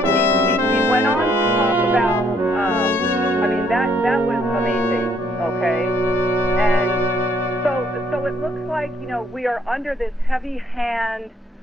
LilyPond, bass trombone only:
\new Staff \with { instrumentName = "Bass trombone" } { \clef bass \time 4/4 \key b \minor \tempo 4 = 75 e,8 fis,8 g,8 a,8 aes,8 ais,8 ces8 ces8 | fis,4 fis,4 fis,8 cis8 b,8 ais,8 | b,1~ | b,1 | }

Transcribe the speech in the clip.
he he he went on to talk about. Uh, I mean, that that was amazing. Okay, and so so it looks like you know we are under this heavy hand.